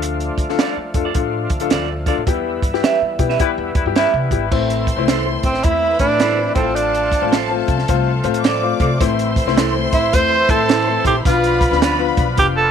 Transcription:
Already playing: upright bass D2, tonewheel organ F3 A3 D4 F4, upright piano D4 F4 A4
0.02 closed hi-hat
0.20 closed hi-hat
0.38 upright bass D2, kick, closed hi-hat
0.49 upright piano D4 F4 A4, snare
0.59 clean electric guitar F4 A4 D5, snare, closed hi-hat
0.77 muted upright bass stroke
0.94 upright bass F2, upright piano D4 F4 A4, kick, closed hi-hat
1.05 clean electric guitar F4 A4 D5
1.15 upright bass A2, upright piano D4 F4 A4, kick, closed hi-hat
1.50 upright bass D2, kick, closed hi-hat
1.60 upright piano D4 F4 A4, closed hi-hat
1.70 upright bass D2, clean electric guitar F4 A4 D5, snare, closed hi-hat
2.06 upright piano D4 F4 A4, clean electric guitar F4 A4 D5, kick, closed hi-hat
2.17 upright bass A2
2.27 upright bass E2, tonewheel organ E3 G3 B3 E4, upright piano B3 E4 G4, kick, closed hi-hat
2.62 upright bass G2, kick, closed hi-hat
2.73 upright piano B3 E4 G4, snare
2.83 clean electric guitar G4 B4 E5, snare, closed hi-hat
3.02 muted upright bass stroke
3.19 upright bass B2, upright piano B3 E4 G4, kick, closed hi-hat
3.30 clean electric guitar G4 B4 E5, snare
3.39 horn section G3 E4 B4, upright piano B3 E4 G4, kick, closed hi-hat
3.58 upright bass E2
3.75 upright bass E2, horn section G3 E4 B4, kick, closed hi-hat
3.86 upright bass G2, upright piano B3 E4 G4
3.96 horn section G3 E4 B4, clean electric guitar G4 B4 E5, snare, closed hi-hat
4.14 upright bass C3
4.31 upright bass G#1, upright piano B3 E4 G4, kick, closed hi-hat
4.51 upright bass A1, tonewheel organ E3 A3 C4 E4, upright piano A3 C4 E4, string section C5 C6, kick, crash
4.70 closed hi-hat
4.87 kick, closed hi-hat
4.97 upright bass C2, upright piano A3 C4 E4
5.08 clean electric guitar E4 A4 C5, snare, closed hi-hat
5.25 upright piano A3 C4 E4
5.43 upright bass A1, tenor saxophone C4, kick, closed hi-hat
5.54 snare
5.63 upright bass E2, upright piano A3 C4 E4, tenor saxophone E4, string section B4 B5, kick, closed hi-hat
5.99 upright bass A2, upright piano A3 C4 D4, tenor saxophone D4, kick, closed hi-hat
6.20 clean electric guitar E4 A4 C5, snare, closed hi-hat
6.38 upright piano A3 C4 E4
6.55 upright bass A1, tonewheel organ F3 C4 F4, upright piano A3 C4 E4, tenor saxophone C4, clean electric guitar F4 A4 C5, string section A4 A5, kick, closed hi-hat
6.62 upright piano F4
6.76 tenor saxophone D4, closed hi-hat
6.94 closed hi-hat
7.12 kick, closed hi-hat
7.21 upright bass A1, upright piano A3 C4 F4
7.32 clean electric guitar F4 A4 C5, snare, closed hi-hat
7.50 upright piano A3 C4 F4
7.68 upright bass C2, kick, closed hi-hat
7.79 snare
7.88 upright bass C2, upright piano A3 C4 F4, kick, closed hi-hat
8.24 upright bass A2, upright piano A3 C4 F4, closed hi-hat
8.34 closed hi-hat
8.44 clean electric guitar F4 A4 C5, string section D5 D6, snare, closed hi-hat
8.63 upright piano A3 C4 F4
8.80 upright bass C3, clean electric guitar F4 A4 C5, kick, closed hi-hat
9.01 upright bass A1, tonewheel organ E3 C4 E4, upright piano A3 C4 E4, string section C5 C6, kick, closed hi-hat
9.19 closed hi-hat
9.36 kick, closed hi-hat
9.46 upright bass C2, upright piano A3 C4 E4, snare
9.57 clean electric guitar E4 A4 C5, snare, closed hi-hat
9.75 upright piano A3 C4 E4
9.92 upright bass A1, tenor saxophone E4, kick, closed hi-hat
10.13 upright bass E2, upright piano A3 C4 E4, tenor saxophone C5, kick, closed hi-hat
10.49 upright bass A2, upright piano A3 C4 E4, tenor saxophone A4, kick, closed hi-hat
10.69 clean electric guitar E4 A4 C5, snare, closed hi-hat
10.87 upright piano A3 C4 E4
11.05 upright bass A#1, clean electric guitar E4 A4 C5, tenor saxophone G4, kick, closed hi-hat
11.25 upright bass B1, tonewheel organ F3 B3 D4 F4, upright piano B3 D4 F4, tenor saxophone F4, string section B4 B5, kick, closed hi-hat
11.44 closed hi-hat
11.61 kick, closed hi-hat
11.71 upright bass D2, upright piano B3 D4 F4, snare
11.82 clean electric guitar D4 F4 B4, snare, closed hi-hat
11.99 upright piano B3 D4 F4
12.17 upright bass B1, kick, closed hi-hat
12.37 upright bass F1, upright piano B3 D4 F4, tenor saxophone G4, kick, closed hi-hat
12.57 tenor saxophone A4

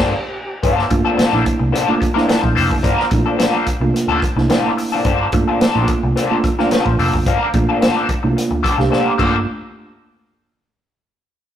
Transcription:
Already playing: picked electric bass G1, clean electric guitar F3 A#3 D4 A4, tonewheel organ G4 G5 A#5
0.63 picked electric bass G1, clean electric guitar F3 A#3 D4 A4, kick, closed hi-hat
0.79 snare
0.90 picked electric bass G1, reed electric piano A3 A#3 D4 F4, muted clean electric guitar stroke, kick, closed hi-hat
1.05 clean electric guitar F3 A#3 D4 A4
1.17 clean electric guitar F3 A#3 D4 A4, muted picked electric bass stroke, snare, closed hi-hat
1.33 picked electric bass A#1, reed electric piano A3 A#3 D4 E4
1.44 muted clean electric guitar stroke, kick, closed hi-hat
1.59 picked electric bass C2, muted clean electric guitar stroke
1.72 clean electric guitar F3 A#3 D4 A4, snare, closed hi-hat
1.88 reed electric piano A3 A#3 D4 F4
2.00 muted clean electric guitar stroke, kick, closed hi-hat
2.14 clean electric guitar F3 A#3 D4 A#4, reed electric piano A3 A#3 D4 E4, snare
2.27 clean electric guitar F3 A#3 D4 A4, snare, closed hi-hat
2.42 picked electric bass A#1, muted clean electric guitar stroke, kick
2.55 picked electric bass F1, clean electric guitar F3 A#3 D4 A4, open hi-hat
2.70 picked electric bass F#1, muted clean electric guitar stroke, kick
2.83 picked electric bass G1, clean electric guitar F3 A#3 D4 A#4, kick, closed hi-hat
3.00 snare
3.10 picked electric bass A#1, reed electric piano A3 A#3 D4 E4, muted clean electric guitar stroke, kick, closed hi-hat
3.19 reed electric piano F4
3.26 clean electric guitar F3 A#3 D4 A4
3.38 clean electric guitar F3 A#3 D4 A4, snare, closed hi-hat
3.66 muted clean electric guitar stroke, muted picked electric bass stroke, kick, closed hi-hat
3.80 picked electric bass C2, reed electric piano A3 A#3 D4 F4, muted clean electric guitar stroke
3.94 muted clean electric guitar stroke, snare, closed hi-hat
4.08 picked electric bass D2, clean electric guitar F3 A#3 D4 A4
4.21 muted clean electric guitar stroke, kick, closed hi-hat
4.36 picked electric bass C2, reed electric piano A3 A#3 D4 E4, muted clean electric guitar stroke, snare
4.49 clean electric guitar F3 A#3 D4 A4, snare, closed hi-hat
4.77 muted clean electric guitar stroke, open hi-hat
4.92 clean electric guitar F3 A#3 D4 A4
5.05 picked electric bass G1, clean electric guitar F3 A#3 D4 A4, kick, closed hi-hat
5.32 picked electric bass G1, reed electric piano A3 A#3 D4 F4, muted clean electric guitar stroke, kick, closed hi-hat
5.48 clean electric guitar F3 A#3 D4 A4
5.61 clean electric guitar F3 A#3 D4 A4, muted picked electric bass stroke, snare, closed hi-hat
5.75 picked electric bass A#1, reed electric piano A3 A#3 D4 E4
5.82 reed electric piano F4
5.88 muted clean electric guitar stroke, kick, closed hi-hat
6.03 picked electric bass C2, muted clean electric guitar stroke
6.16 clean electric guitar F3 A#3 D4 A4, snare, closed hi-hat
6.31 reed electric piano A3 A#3 D4 F4
6.44 muted clean electric guitar stroke, kick, closed hi-hat
6.58 clean electric guitar F3 A#3 D4 A#4, reed electric piano A3 A#3 D4 F4, snare
6.71 clean electric guitar F3 A#3 D4 A4, snare, closed hi-hat
6.85 picked electric bass A#1, muted clean electric guitar stroke, kick
6.98 picked electric bass F1, clean electric guitar F3 A#3 D4 A4, open hi-hat
7.13 picked electric bass F#1, muted clean electric guitar stroke, kick
7.26 picked electric bass G1, clean electric guitar F3 A#3 D4 A#4, kick, closed hi-hat
7.53 picked electric bass A#1, reed electric piano A3 A#3 D4 F4, muted clean electric guitar stroke, kick, closed hi-hat
7.69 clean electric guitar F3 A#3 D4 A4
7.81 clean electric guitar F3 A#3 D4 A4, snare, closed hi-hat
8.09 muted picked electric bass stroke, muted clean electric guitar stroke, kick, closed hi-hat
8.23 picked electric bass C2, reed electric piano A3 A#3 D4 E4, muted clean electric guitar stroke
8.30 reed electric piano F4
8.36 muted clean electric guitar stroke, snare, closed hi-hat
8.51 picked electric bass D2, muted clean electric guitar stroke
8.63 clean electric guitar F3 A#3 D4 A4, kick, closed hi-hat
8.78 picked electric bass C2, reed electric piano A3 A#3 D4 G4, muted clean electric guitar stroke, snare
8.90 clean electric guitar F3 A#3 D4 A4, snare
9.18 picked electric bass G1, clean electric guitar F3 A#3 D4 A4, reed electric piano A3 A#3 D4 F4, kick, crash

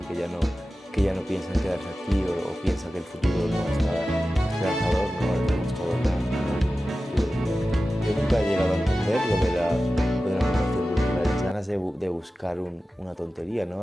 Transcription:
Already playing: string section A3 C#4 E4 G#4 C#5
0.03 closed hi-hat
0.14 open hi-hat
0.31 closed hi-hat
0.41 kick, snare, closed hi-hat
0.57 closed hi-hat
0.70 string section B3 D4 F#4 A4 D5, open hi-hat
0.85 closed hi-hat
0.98 kick, closed hi-hat
1.15 closed hi-hat
1.26 open hi-hat
1.42 closed hi-hat
1.55 kick, snare, closed hi-hat
1.71 closed hi-hat
1.82 open hi-hat
1.98 closed hi-hat
2.11 kick, closed hi-hat
2.27 closed hi-hat
2.39 open hi-hat
2.55 closed hi-hat
2.66 kick, snare, closed hi-hat
2.81 closed hi-hat
2.95 open hi-hat
3.10 closed hi-hat
3.21 fingered electric bass A1, string section C#3 E3 A3 E4, tine electric piano A3 E4 A4 B4 C#5, clean electric guitar C#4 E4 G#4, kick, crash
3.26 clean electric guitar C#5
3.39 muted clean electric guitar stroke, closed hi-hat
3.51 violin section F#4 F#5, muted clean electric guitar stroke, open hi-hat
3.66 fingered electric bass C#2, clean electric guitar C#4 E4 G#4 C#5, violin section D4 D5, closed hi-hat
3.80 violin section E4 E5, muted clean electric guitar stroke, kick, snare, closed hi-hat
3.95 muted clean electric guitar stroke, closed hi-hat
4.07 fingered electric bass E2, clean electric guitar C#4 E4 G#4 C#5, open hi-hat
4.22 clean electric guitar C#4 E4 G#4 C#5, closed hi-hat
4.35 fingered electric bass A2, violin section F#4 F#5, kick, closed hi-hat
4.51 violin section G#4 G#5, muted clean electric guitar stroke, closed hi-hat
4.63 clean electric guitar C#4 E4 G#4 C#5, violin section A4 A5, open hi-hat
4.80 fingered electric bass A1, muted clean electric guitar stroke, closed hi-hat
4.91 muted clean electric guitar stroke, kick, snare, closed hi-hat
5.06 muted clean electric guitar stroke, closed hi-hat
5.19 fingered electric bass B1, tine electric piano B2 B3 D#4 A4 C#5, string section F#3 B3 D#4, clean electric guitar A3 D#4 F#4 C#5, open hi-hat
5.35 clean electric guitar A3 D#4 F#4 C#5, closed hi-hat
5.48 fingered electric bass B1, clean electric guitar A3 D#4 F#4 C#5, kick, closed hi-hat
5.63 muted clean electric guitar stroke, closed hi-hat
5.75 muted clean electric guitar stroke, open hi-hat
5.90 fingered electric bass B2, clean electric guitar A3 D#4 F#4 C#5, closed hi-hat
6.03 fingered electric bass B1, muted clean electric guitar stroke, kick, snare, closed hi-hat
6.19 muted clean electric guitar stroke, closed hi-hat
6.32 fingered electric bass C#2, clean electric guitar A3 D#4 F#4 C#5, open hi-hat
6.46 clean electric guitar A3 D#4 F#4 C#5, closed hi-hat
6.61 fingered electric bass C#2, kick, closed hi-hat
6.74 muted clean electric guitar stroke, closed hi-hat
6.87 clean electric guitar A3 D#4 F#4 C#5, open hi-hat
7.03 muted clean electric guitar stroke, closed hi-hat
7.17 muted clean electric guitar stroke, kick, snare, closed hi-hat
7.31 fingered electric bass B1, clean electric guitar A3 D#4 F#4 C#5, closed hi-hat
7.44 fingered electric bass A1, string section E3 E4, tine electric piano A3 E4 A4 B4 C#5, muted clean electric guitar stroke, open hi-hat
7.59 fingered electric bass G#1, muted clean electric guitar stroke, closed hi-hat
7.72 fingered electric bass A1, clean electric guitar C#4 E4 G#4 C#5, kick, closed hi-hat
7.87 muted clean electric guitar stroke, closed hi-hat
8.00 violin section F#4 F#5, muted clean electric guitar stroke, open hi-hat
8.15 fingered electric bass C#2, clean electric guitar C#4 E4 G#4 C#5, violin section D4 D5, closed hi-hat
8.30 violin section E4 E5, muted clean electric guitar stroke, kick, snare, closed hi-hat
8.44 muted clean electric guitar stroke, closed hi-hat
8.56 fingered electric bass E2, clean electric guitar C#4 E4 G#4 C#5, open hi-hat
8.71 clean electric guitar C#4 E4 G#4 C#5, closed hi-hat
8.87 fingered electric bass A2, violin section F#4 F#5, kick, closed hi-hat
9.00 violin section G#4 G#5, muted clean electric guitar stroke, closed hi-hat
9.12 clean electric guitar C#4 E4 G#4 C#5, violin section A4 A5, open hi-hat
9.28 fingered electric bass A1, muted clean electric guitar stroke, closed hi-hat
9.41 muted clean electric guitar stroke, kick, snare, closed hi-hat
9.56 clean electric guitar C#4 E4 G#4 C#5, closed hi-hat
9.69 fingered electric bass B1, string section D3 F#3 B3 F#4, tine electric piano B3 F#4 A4 C#5 D5, muted clean electric guitar stroke, open hi-hat
9.83 muted clean electric guitar stroke, closed hi-hat
9.97 fingered electric bass B1, horn section F#3 D4 A4, clean electric guitar A3 D4 F#4 B4, tine electric piano B3 F#4 A4 D5, kick, snare, crash
10.40 fingered electric bass B1, horn section F#3 D4 A4, clean electric guitar A3 D4 F#4 B4, tine electric piano B3 F#4 A4 D5, kick, snare
10.53 fingered electric bass B1, horn section F#3 D4 A4, clean electric guitar A3 D4 F#4 B4, tine electric piano B3 F#4 A4 D5, kick, snare
10.97 fingered electric bass B1, horn section F#3 D4 A4, clean electric guitar A3 D4 F#4 B4, tine electric piano D5 F#5, kick, snare
11.24 fingered electric bass B1, horn section F#3 D4 A4, clean electric guitar A3 D4 F#4 B4, tine electric piano D5 F#5, kick, snare

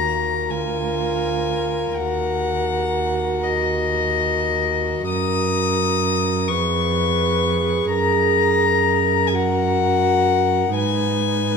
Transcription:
Already playing: cello D#2, viola F#4, violin A#4 A#5
0.49 cello D2, viola F4, violin G#5
1.97 cello D#2, viola F#4, violin F#5
3.44 violin D#5
5.07 cello F#2, violin A#4 D#6
6.48 cello F2, viola G#4, violin B4 C#6
7.91 cello F#2, violin A#4 A#5
9.27 violin G#5
9.34 viola F#4, violin F#5
10.75 cello G#2, viola D#4, violin B4 G#5

